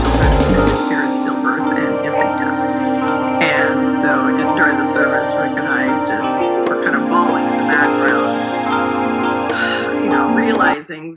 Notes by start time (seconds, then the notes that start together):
Already playing: A#1 C4 D4 G#4 A#4 C5 D5 G#5
0.05 F4, snare, closed hi-hat, ride, tambourine
0.14 snare, closed hi-hat, tambourine, high bongo
0.21 D2 C4 D4 G#4 A#4, kick, snare, closed hi-hat, ride, tambourine
0.32 cross-stick, snare, closed hi-hat, tambourine
0.40 snare, closed hi-hat, ride, tambourine
0.49 F1, snare, closed hi-hat, high tom
0.56 G#1 C4 D4 G#4 A#4, snare, closed hi-hat, open hi-hat, ride
0.67 snare, tambourine
0.72 C4 D4 A#4 D5 G5, crash
0.76 D#4 A#4
1.60 C4 D4
1.65 D#4 A#4
2.13 C4 D4
2.18 D#4 A#4
3.02 C4 D4
3.06 D#4 A#4
3.55 C4 D4
3.59 D#4 A#4
4.43 C4 D4
4.47 D#4 A#4
4.95 C4 D4
5.00 D#4 A#4
5.86 C4 D4 D#4 A#4
6.21 C4 D4 D#4 G4
6.37 A#3 C4 D4 F4 C5 F5 G#5
6.41 G#4 A#4
6.58 F4
6.67 high bongo
6.93 A#3
7.11 F4
7.25 C4 D4, high bongo
7.30 G#4 A#4
7.73 high bongo
7.78 C4 D4
7.82 G#4 A#4
8.08 high bongo
8.17 A#3
8.52 F4
8.66 C4 D4 F4
8.70 G#4 A#4
9.05 A#3
9.19 C4 D4 F4
9.23 G#4 A#4
9.50 high bongo
9.93 D4
10.07 C4 D4, high bongo
10.12 G#4 A#4
10.28 A#3
10.55 high bongo
10.60 C4 D4 F4
10.65 G#4 A#4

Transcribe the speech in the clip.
children to miscarriage, stillbirth, and infant death. And so it, during the service, Rick and I just were kind of bawling in the background, you know, realizing